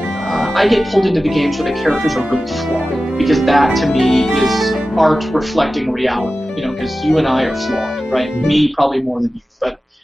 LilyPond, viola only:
\new Staff \with { instrumentName = "Viola" } { \time 2/4 \key c \major \tempo 4 = 98 c'4 d'8 b8 | c'4 b4 | g4 g4 | \key d \mixolydian a2 |
fis4 b8 a8 | r4 g'4 | b'4 a'4 | }